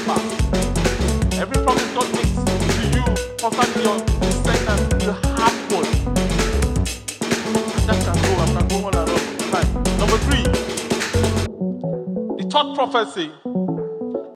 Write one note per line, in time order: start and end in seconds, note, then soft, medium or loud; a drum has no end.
0.06 0.15 A3 medium
0.06 snare soft
0.16 0.29 A3 medium
0.16 snare loud
0.16 closed hi-hat medium
0.30 snare soft
0.30 closed hi-hat soft
0.39 0.95 F#1 loud
0.39 kick loud
0.39 closed hi-hat soft
0.39 closed hi-hat medium
0.53 0.62 F#3 loud
0.53 snare medium
0.62 0.72 B3 medium
0.62 closed hi-hat medium
0.76 0.84 E3 medium
0.76 snare soft
0.76 closed hi-hat soft
0.85 0.95 F#4 medium
0.85 1.01 B4 medium
0.85 snare loud
0.85 clap loud
0.85 closed hi-hat soft
0.85 closed hi-hat loud
0.99 1.17 C#2 loud
0.99 1.06 F#3 medium
0.99 snare medium
1.08 1.21 A3 medium
1.08 closed hi-hat medium
1.22 1.30 F#2 medium
1.22 kick medium
1.22 closed hi-hat soft
1.31 1.41 F#3 medium
1.31 closed hi-hat loud
1.31 closed hi-hat soft
1.54 2.00 C#4 medium
1.54 1.63 A4 medium
1.54 kick loud
1.54 closed hi-hat medium
1.68 1.74 A4 medium
1.68 snare soft
1.68 closed hi-hat soft
1.77 snare loud
1.77 clap loud
1.77 closed hi-hat medium
1.77 closed hi-hat soft
2.00 snare soft
2.00 closed hi-hat medium
2.14 snare soft
2.14 closed hi-hat soft
2.23 2.79 F#1 medium
2.23 kick medium
2.23 closed hi-hat medium
2.23 closed hi-hat soft
2.37 2.44 B3 medium
2.47 2.56 F#3 loud
2.47 snare medium
2.47 closed hi-hat medium
2.60 2.70 E3 medium
2.60 snare soft
2.60 closed hi-hat soft
2.69 snare loud
2.69 clap loud
2.69 closed hi-hat soft
2.69 closed hi-hat medium
2.83 3.02 C#2 loud
2.83 closed hi-hat soft
2.92 3.06 B3 medium
2.92 kick loud
2.92 closed hi-hat medium
3.06 3.14 F#2 medium
3.06 3.13 B4 medium
3.06 kick loud
3.06 closed hi-hat soft
3.16 3.24 B4 medium
3.16 closed hi-hat soft
3.16 closed hi-hat medium
3.39 closed hi-hat medium
3.52 snare soft
3.52 closed hi-hat soft
3.62 snare loud
3.62 clap loud
3.62 closed hi-hat soft
3.62 closed hi-hat medium
3.75 3.84 A3 medium
3.75 4.39 B4 medium
3.75 snare soft
3.85 3.98 A3 medium
3.85 snare soft
3.85 closed hi-hat medium
3.98 closed hi-hat soft
4.08 4.64 F#1 medium
4.08 kick loud
4.08 closed hi-hat medium
4.08 closed hi-hat soft
4.21 4.31 F#3 loud
4.21 snare soft
4.31 4.41 B3 medium
4.31 closed hi-hat medium
4.45 4.54 E3 medium
4.45 snare soft
4.45 closed hi-hat soft
4.54 4.64 F#4 medium
4.54 4.70 B4 medium
4.54 snare loud
4.54 clap loud
4.54 closed hi-hat soft
4.54 closed hi-hat medium
4.68 4.86 C#2 loud
4.68 4.75 F#3 medium
4.68 snare medium
4.77 4.90 A3 medium
4.77 4.86 B4 medium
4.77 closed hi-hat medium
4.91 4.99 F#2 medium
4.91 4.97 B4 medium
4.91 kick medium
4.91 closed hi-hat soft
5.00 5.10 F#3 medium
5.00 closed hi-hat medium
5.00 closed hi-hat soft
5.23 5.69 C#4 medium
5.23 kick medium
5.23 closed hi-hat medium
5.37 snare soft
5.37 closed hi-hat soft
5.47 snare loud
5.47 clap loud
5.47 closed hi-hat soft
5.47 closed hi-hat medium
5.70 snare soft
5.70 closed hi-hat medium
5.83 snare medium
5.83 closed hi-hat soft
5.93 6.49 F#1 loud
5.93 kick medium
5.93 closed hi-hat medium
5.93 closed hi-hat soft
6.07 6.13 B3 medium
6.16 6.26 F#3 loud
6.16 snare soft
6.16 closed hi-hat medium
6.29 6.39 E3 medium
6.29 snare soft
6.29 closed hi-hat soft
6.39 6.75 A4 medium
6.39 snare loud
6.39 clap loud
6.39 closed hi-hat loud
6.39 closed hi-hat soft
6.53 6.71 C#2 loud
6.53 closed hi-hat soft
6.62 6.75 B3 medium
6.62 kick medium
6.62 closed hi-hat medium
6.76 6.84 F#2 medium
6.76 kick loud
6.76 closed hi-hat soft
6.85 closed hi-hat soft
6.85 closed hi-hat loud
7.08 closed hi-hat medium
7.21 snare soft
7.21 closed hi-hat soft
7.31 snare loud
7.31 clap loud
7.31 closed hi-hat medium
7.31 closed hi-hat soft
7.44 7.54 A3 medium
7.44 snare soft
7.55 7.67 A3 medium
7.55 snare loud
7.55 closed hi-hat medium
7.68 snare soft
7.68 closed hi-hat soft
7.78 8.34 F#1 medium
7.78 kick loud
7.78 closed hi-hat medium
7.78 closed hi-hat soft
7.91 8.00 F#3 loud
7.91 snare medium
8.01 8.10 B3 medium
8.01 closed hi-hat medium
8.14 8.23 E3 medium
8.14 snare soft
8.14 closed hi-hat soft
8.24 8.33 F#4 medium
8.24 8.40 B4 medium
8.24 snare loud
8.24 clap loud
8.24 closed hi-hat loud
8.24 closed hi-hat soft
8.37 8.56 C#2 loud
8.37 8.44 F#3 medium
8.37 snare medium
8.47 8.60 A3 medium
8.47 closed hi-hat medium
8.60 8.68 F#2 medium
8.60 kick loud
8.60 closed hi-hat soft
8.70 8.80 F#3 medium
8.70 closed hi-hat loud
8.70 closed hi-hat soft
8.93 9.38 C#4 medium
8.93 9.02 A4 medium
8.93 kick medium
8.93 closed hi-hat medium
9.06 9.13 A4 medium
9.06 snare soft
9.06 closed hi-hat soft
9.16 snare loud
9.16 clap medium
9.16 closed hi-hat medium
9.16 closed hi-hat soft
9.39 snare soft
9.39 closed hi-hat medium
9.53 snare medium
9.53 closed hi-hat soft
9.62 10.18 F#1 medium
9.62 kick loud
9.62 closed hi-hat medium
9.62 closed hi-hat soft
9.76 9.83 B3 medium
9.85 9.95 F#3 loud
9.85 snare medium
9.85 closed hi-hat medium
9.98 10.08 E3 medium
9.98 snare soft
9.98 closed hi-hat soft
10.09 snare loud
10.09 clap loud
10.09 closed hi-hat medium
10.09 closed hi-hat soft
10.22 10.40 C#2 loud
10.22 closed hi-hat soft
10.31 10.44 B3 medium
10.31 kick medium
10.31 closed hi-hat medium
10.45 10.53 F#2 medium
10.45 10.51 B4 medium
10.45 kick loud
10.45 closed hi-hat soft
10.53 10.63 B4 medium
10.53 snare loud
10.53 closed hi-hat medium
10.53 closed hi-hat soft
10.68 snare soft
10.77 snare soft
10.77 closed hi-hat medium
10.90 snare medium
10.90 closed hi-hat medium
10.90 closed hi-hat soft
11.00 snare soft
11.00 clap medium
11.00 closed hi-hat soft
11.13 11.44 F#1 medium
11.13 11.23 A3 medium
11.13 11.47 B4 medium
11.13 snare soft
11.13 closed hi-hat medium
11.23 11.37 A3 medium
11.23 snare loud
11.23 closed hi-hat medium
11.36 snare loud
11.36 closed hi-hat medium
11.36 closed hi-hat soft
11.60 11.70 F#3 medium
11.70 11.79 B3 medium
11.83 11.92 E3 medium
11.83 11.92 C#4 medium
11.83 11.92 E4 medium
11.83 11.91 F#4 medium
11.83 11.92 A4 loud
11.93 12.03 F#4 medium
11.93 12.09 B4 medium
11.93 clap medium
12.06 12.13 F#3 medium
12.16 12.29 A3 medium
12.16 12.25 B4 medium
12.29 12.38 C#4 medium
12.29 12.38 E4 medium
12.29 12.38 F#4 medium
12.29 12.38 A4 loud
12.29 12.36 B4 medium
12.39 12.49 F#3 medium
12.62 13.07 C#4 medium
12.86 clap medium
13.45 13.52 B3 medium
13.55 13.64 F#3 medium
13.68 13.77 E3 medium
13.68 13.76 C#4 medium
13.68 13.76 E4 medium
13.68 13.76 F#4 medium
13.68 13.76 A4 medium
13.78 14.14 A4 medium
13.78 clap loud
14.01 14.13 B3 medium
14.14 14.22 C#4 medium
14.14 14.22 E4 medium
14.14 14.22 F#4 medium
14.14 14.22 A4 loud